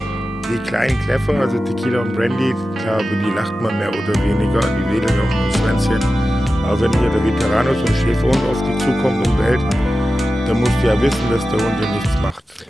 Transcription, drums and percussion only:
0.43 closed hi-hat soft
0.89 kick medium
0.89 closed hi-hat medium
4.14 kick loud
4.14 closed hi-hat medium
4.62 closed hi-hat medium
5.08 closed hi-hat medium
5.54 snare loud
5.54 closed hi-hat medium
6.01 closed hi-hat medium
6.47 kick medium
6.47 closed hi-hat medium
6.93 kick loud
6.93 closed hi-hat medium
7.41 closed hi-hat medium
7.87 closed hi-hat medium
8.33 snare loud
8.33 closed hi-hat medium
8.80 closed hi-hat medium
9.25 kick medium
9.25 closed hi-hat medium
9.71 kick loud
9.71 closed hi-hat medium
10.19 closed hi-hat medium
10.66 closed hi-hat medium
11.12 snare loud
11.12 closed hi-hat medium
11.59 closed hi-hat medium
12.04 kick loud
12.04 closed hi-hat medium

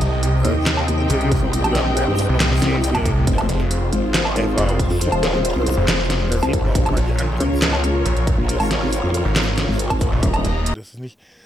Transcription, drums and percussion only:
0.01 closed hi-hat medium
0.23 closed hi-hat medium
0.45 closed hi-hat medium
0.66 snare loud
0.66 clap medium
0.66 closed hi-hat medium
0.77 low woodblock medium
0.88 closed hi-hat medium
1.10 closed hi-hat medium
1.21 closed hi-hat soft
1.32 kick loud
1.32 closed hi-hat medium
1.53 closed hi-hat medium
1.64 closed hi-hat soft
1.64 low woodblock medium
1.75 snare medium
1.75 closed hi-hat medium
1.97 closed hi-hat medium
2.19 closed hi-hat medium
2.40 snare loud
2.40 clap medium
2.40 closed hi-hat medium
2.62 snare medium
2.62 closed hi-hat medium
2.84 closed hi-hat medium
2.95 kick medium
2.95 closed hi-hat soft
2.95 low woodblock medium
3.05 kick loud
3.05 closed hi-hat medium
3.27 kick loud
3.27 closed hi-hat medium
3.38 closed hi-hat soft
3.38 low woodblock medium
3.49 closed hi-hat medium
3.71 closed hi-hat medium
3.93 closed hi-hat medium
4.14 snare loud
4.14 clap loud
4.14 closed hi-hat medium
4.25 low woodblock medium
4.36 closed hi-hat medium
4.58 closed hi-hat medium
4.69 closed hi-hat soft
4.79 kick loud
4.79 closed hi-hat medium
5.01 closed hi-hat medium
5.12 closed hi-hat soft
5.12 low woodblock medium
5.23 snare medium
5.23 closed hi-hat medium
5.45 closed hi-hat medium
5.66 closed hi-hat medium
5.88 snare loud
5.88 clap loud
5.88 closed hi-hat medium
6.10 snare medium
6.10 closed hi-hat medium
6.32 closed hi-hat medium
6.43 closed hi-hat soft
6.43 low woodblock medium
6.53 kick loud
6.53 closed hi-hat medium
6.75 kick loud
6.75 closed hi-hat medium
6.86 closed hi-hat soft
6.86 low woodblock medium
6.97 closed hi-hat medium
7.19 closed hi-hat medium
7.40 closed hi-hat medium
7.62 snare loud
7.62 clap medium
7.62 closed hi-hat medium
7.73 low woodblock medium
7.84 closed hi-hat medium
8.06 closed hi-hat medium
8.17 closed hi-hat soft
8.27 kick loud
8.27 closed hi-hat medium
8.49 closed hi-hat medium
8.60 closed hi-hat soft
8.60 low woodblock medium
8.71 snare medium
8.71 closed hi-hat medium
8.93 closed hi-hat medium
9.14 closed hi-hat medium
9.36 snare loud
9.36 clap medium
9.36 closed hi-hat medium
9.58 snare medium
9.58 closed hi-hat medium
9.79 closed hi-hat medium
9.90 kick medium
9.90 closed hi-hat soft
9.90 low woodblock medium
10.01 kick loud
10.01 closed hi-hat medium
10.23 kick loud
10.23 closed hi-hat medium
10.34 closed hi-hat soft
10.34 low woodblock medium
10.45 closed hi-hat medium
10.66 closed hi-hat medium

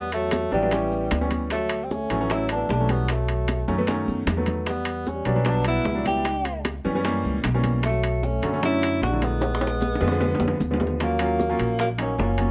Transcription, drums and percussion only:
0.12 high bongo soft
0.12 high conga soft
0.12 high timbale medium
0.12 maracas soft
0.31 high bongo medium
0.31 high conga medium
0.31 high timbale medium
0.31 maracas medium
0.52 high conga soft
0.52 maracas soft
0.71 high bongo medium
0.71 high conga soft
0.71 high timbale medium
0.71 maracas medium
0.92 high bongo soft
0.92 high conga soft
0.92 maracas soft
1.11 high bongo medium
1.11 low bongo medium
1.11 high conga medium
1.11 high timbale medium
1.11 maracas medium
1.31 high bongo soft
1.31 high conga medium
1.31 high timbale medium
1.31 maracas soft
1.50 high bongo medium
1.50 high conga soft
1.50 high timbale medium
1.50 maracas medium
1.69 high conga soft
1.69 high timbale medium
1.69 maracas soft
1.91 high bongo medium
1.91 high conga medium
1.91 maracas medium
2.10 high bongo soft
2.10 high conga soft
2.10 high timbale medium
2.10 maracas soft
2.30 high bongo medium
2.30 high conga soft
2.30 high timbale medium
2.30 maracas medium
2.49 high bongo soft
2.49 high conga soft
2.49 high timbale medium
2.49 maracas soft
2.69 high bongo medium
2.69 low bongo medium
2.69 high conga soft
2.69 low timbale medium
2.69 maracas medium
2.89 high bongo soft
2.89 high conga medium
2.89 high timbale medium
2.89 maracas soft
3.08 high bongo medium
3.08 high conga soft
3.08 high timbale medium
3.08 maracas medium
3.28 high bongo soft
3.28 high conga soft
3.28 high timbale medium
3.28 maracas soft
3.48 high bongo medium
3.48 high conga medium
3.48 high timbale medium
3.48 maracas medium
3.68 high conga medium
3.68 maracas soft
3.87 high bongo medium
3.87 high conga medium
3.87 high timbale medium
3.87 maracas medium
4.07 high bongo soft
4.07 high conga medium
4.07 maracas soft
4.27 high bongo medium
4.27 low bongo medium
4.27 low conga medium
4.27 high timbale medium
4.27 low timbale medium
4.27 maracas medium
4.46 high bongo soft
4.46 low conga medium
4.46 high timbale medium
4.46 maracas soft
4.66 high bongo medium
4.66 high conga soft
4.66 high timbale medium
4.66 maracas medium
4.85 high conga soft
4.85 high timbale medium
4.85 maracas soft
5.06 high bongo medium
5.06 high conga medium
5.06 maracas medium
5.25 high bongo soft
5.25 high conga soft
5.25 high timbale medium
5.25 maracas soft
5.45 high bongo medium
5.45 high conga soft
5.45 high timbale medium
5.45 maracas medium
5.64 high bongo soft
5.64 high conga soft
5.64 high timbale medium
5.64 maracas soft
5.85 high bongo medium
5.85 low bongo medium
5.85 high conga soft
5.85 low timbale medium
5.85 maracas medium
6.05 high bongo soft
6.05 high conga medium
6.05 high timbale medium
6.05 maracas soft
6.25 high bongo medium
6.25 high conga soft
6.25 high timbale medium
6.25 maracas medium
6.45 high bongo soft
6.45 high conga soft
6.45 high timbale medium
6.45 maracas soft
6.65 high bongo medium
6.65 high conga medium
6.65 high timbale medium
6.65 maracas medium
6.84 high conga soft
6.84 maracas soft
7.04 high bongo medium
7.04 high conga soft
7.04 high timbale medium
7.04 maracas medium
7.25 high bongo soft
7.25 high conga soft
7.25 maracas soft
7.44 high bongo medium
7.44 low bongo medium
7.44 high conga medium
7.44 high timbale medium
7.44 maracas medium
7.64 high bongo soft
7.64 high conga medium
7.64 high timbale medium
7.64 maracas soft
7.83 high bongo medium
7.83 high conga soft
7.83 high timbale medium
7.83 maracas medium
8.04 high conga soft
8.04 high timbale medium
8.04 maracas soft
8.23 high bongo medium
8.23 high conga medium
8.23 maracas medium
8.43 high bongo soft
8.43 high conga soft
8.43 high timbale medium
8.43 maracas soft
8.63 high bongo medium
8.63 high conga soft
8.63 high timbale medium
8.63 maracas medium
8.83 high bongo soft
8.83 high conga soft
8.83 high timbale medium
8.83 maracas soft
9.02 high bongo medium
9.02 low bongo medium
9.02 high conga soft
9.02 low timbale medium
9.02 maracas medium
9.22 high bongo soft
9.22 high conga medium
9.22 high timbale medium
9.22 maracas soft
9.41 high bongo medium
9.41 high timbale medium
9.41 maracas medium
9.55 high bongo medium
9.61 high conga soft
9.61 high timbale medium
9.61 maracas soft
9.67 high bongo medium
9.81 high conga medium
9.81 low timbale medium
9.81 maracas medium
9.95 low bongo medium
10.01 high conga soft
10.01 low timbale medium
10.01 maracas soft
10.08 high bongo medium
10.21 high conga soft
10.21 low timbale medium
10.21 maracas medium
10.35 low bongo medium
10.40 high conga soft
10.40 low timbale medium
10.40 maracas soft
10.48 low bongo medium
10.60 low bongo medium
10.60 high conga medium
10.60 maracas medium
10.74 low bongo medium
10.80 high conga medium
10.80 low timbale medium
10.80 maracas soft
10.87 low bongo medium
11.00 high bongo medium
11.00 high conga soft
11.00 high timbale medium
11.00 maracas medium
11.19 high conga soft
11.19 high timbale medium
11.19 maracas soft
11.40 high bongo medium
11.40 high conga medium
11.40 maracas medium
11.59 high bongo soft
11.59 high conga soft
11.59 high timbale medium
11.59 maracas soft
11.79 high bongo medium
11.79 high conga soft
11.79 high timbale medium
11.79 maracas medium
11.98 high bongo soft
11.98 high conga soft
11.98 high timbale medium
11.98 maracas soft
12.19 high bongo medium
12.19 low bongo medium
12.19 high conga soft
12.19 maracas medium
12.38 high bongo soft
12.38 high conga medium
12.38 high timbale medium
12.38 maracas soft

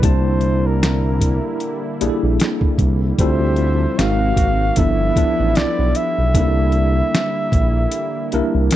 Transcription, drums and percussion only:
0.03 kick loud
0.03 closed hi-hat medium
0.41 closed hi-hat medium
0.83 snare loud
0.83 closed hi-hat medium
1.21 kick medium
1.21 closed hi-hat medium
1.60 closed hi-hat medium
2.01 closed hi-hat medium
2.40 snare loud
2.40 closed hi-hat medium
2.61 kick medium
2.78 kick medium
2.78 closed hi-hat medium
3.18 kick loud
3.18 closed hi-hat medium
3.56 closed hi-hat medium
3.99 snare loud
3.99 closed hi-hat medium
4.36 kick medium
4.36 closed hi-hat medium
4.76 kick medium
4.76 closed hi-hat medium
5.16 kick medium
5.16 closed hi-hat medium
5.55 snare loud
5.55 closed hi-hat medium
5.95 closed hi-hat medium
6.34 kick loud
6.34 closed hi-hat medium
6.72 closed hi-hat medium
7.15 snare loud
7.15 closed hi-hat medium
7.52 kick medium
7.52 closed hi-hat medium
7.91 closed hi-hat medium
8.32 closed hi-hat medium
8.71 snare loud
8.71 closed hi-hat medium

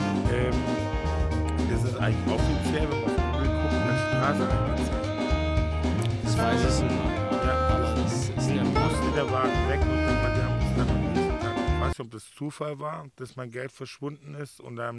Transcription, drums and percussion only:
0.13 snare medium
0.13 closed hi-hat medium
0.13 shekere soft
0.25 kick loud
0.25 snare soft
0.25 closed hi-hat medium
0.25 shekere medium
0.40 claves medium
0.40 shekere soft
0.52 kick medium
0.52 snare medium
0.52 closed hi-hat medium
0.52 shekere medium
0.67 snare medium
0.67 closed hi-hat medium
0.67 shekere soft
0.78 closed hi-hat medium
0.78 claves medium
0.78 shekere medium
0.93 kick medium
0.93 shekere soft
1.05 open hi-hat medium
1.05 shekere medium
1.19 kick medium
1.19 closed hi-hat medium
1.19 shekere soft
1.31 closed hi-hat medium
1.31 claves medium
1.31 shekere medium
1.46 shekere soft
1.58 snare medium
1.58 closed hi-hat medium
1.58 shekere medium
1.72 kick medium
1.72 claves medium
1.72 shekere soft
1.85 snare soft
1.85 closed hi-hat medium
1.85 shekere medium
2.00 snare soft
2.00 shekere soft
2.11 open hi-hat medium
2.11 claves medium
2.11 shekere medium
2.27 snare medium
2.27 shekere soft
2.38 kick loud
2.38 crash loud
2.38 shekere medium
2.53 claves medium
2.53 shekere soft
2.65 snare medium
2.65 ride bell medium
2.65 shekere medium
2.79 kick medium
2.79 snare soft
2.79 shekere soft
2.90 ride bell medium
2.90 claves medium
2.90 shekere medium
3.06 snare medium
3.06 shekere soft
3.18 kick medium
3.18 ride bell medium
3.18 shekere medium
3.33 shekere soft
3.44 kick medium
3.44 ride bell medium
3.44 claves medium
3.44 shekere loud
3.59 shekere soft
3.70 snare medium
3.70 ride bell medium
3.70 shekere medium
3.85 snare soft
3.85 claves medium
3.85 shekere soft
3.97 ride bell medium
3.97 shekere medium
4.11 shekere soft
4.22 snare soft
4.22 ride bell medium
4.22 claves medium
4.22 shekere medium
4.37 snare medium
4.37 shekere soft
4.50 kick loud
4.50 ride bell medium
4.50 shekere medium
4.65 claves medium
4.65 shekere soft
4.76 snare medium
4.76 ride bell medium
4.76 shekere medium
4.90 kick medium
4.90 snare soft
4.90 ride bell medium
4.90 shekere soft
5.03 ride bell medium
5.03 claves medium
5.03 shekere medium
5.18 snare medium
5.18 shekere soft
5.29 kick medium
5.29 ride bell medium
5.29 shekere medium
5.44 shekere soft
5.56 kick medium
5.56 ride bell medium
5.56 claves medium
5.56 shekere loud
5.71 shekere soft
5.82 snare medium
5.82 ride bell medium
5.82 shekere medium
5.97 snare soft
5.97 ride bell medium
5.97 claves medium
5.97 shekere soft
6.09 snare soft
6.09 ride bell medium
6.09 shekere loud
6.25 shekere soft
6.36 ride bell medium
6.36 claves medium
6.36 shekere medium
6.51 snare medium
6.51 shekere soft
6.62 kick loud
6.62 ride bell medium
6.62 shekere medium
6.77 claves medium
6.77 shekere soft
6.89 snare medium
6.89 ride bell medium
6.89 shekere medium
7.04 kick medium
7.04 snare soft
7.04 shekere soft
7.16 ride bell medium
7.16 claves medium
7.16 shekere loud
7.31 snare medium
7.31 shekere soft
7.42 kick medium
7.42 ride bell medium
7.42 shekere medium
7.57 shekere soft
7.69 kick medium
7.69 ride bell medium
7.69 claves medium
7.69 shekere loud
7.84 shekere soft
7.95 snare medium
7.95 ride bell medium
7.95 shekere medium
8.10 claves medium
8.10 shekere soft
8.22 snare soft
8.22 ride bell medium
8.22 shekere loud
8.37 shekere soft
8.48 ride bell medium
8.48 claves medium
8.48 shekere medium
8.63 snare medium
8.63 shekere soft
8.75 kick loud
8.75 ride bell medium
8.75 shekere loud
8.90 claves medium
8.90 shekere soft
9.02 snare medium
9.02 ride bell medium
9.02 shekere medium
9.16 ride bell medium
9.16 shekere soft
9.28 ride bell medium
9.28 claves medium
9.28 shekere loud
9.43 snare medium
9.43 shekere soft
9.54 kick medium
9.54 snare soft
9.54 open hi-hat medium
9.54 shekere medium
9.69 shekere soft
9.81 kick medium
9.81 ride bell medium
9.81 claves medium
9.81 shekere medium
9.96 shekere soft
10.08 snare medium
10.08 ride bell medium
10.08 shekere medium
10.23 ride bell medium
10.23 claves medium
10.23 shekere soft
10.34 snare soft
10.34 ride bell medium
10.34 shekere loud
10.49 shekere soft
10.61 kick medium
10.61 open hi-hat medium
10.61 claves medium
10.61 shekere medium
10.75 snare medium
10.75 shekere soft
10.87 kick loud
10.87 ride bell medium
10.87 shekere loud
11.03 claves medium
11.03 shekere soft
11.15 snare medium
11.15 ride bell medium
11.15 shekere medium
11.29 kick medium
11.29 shekere soft
11.41 snare soft
11.41 ride bell medium
11.41 claves medium
11.41 shekere medium
11.56 snare medium
11.56 shekere soft
11.67 kick medium
11.67 ride bell soft
11.67 shekere medium
11.83 snare soft
11.83 shekere soft

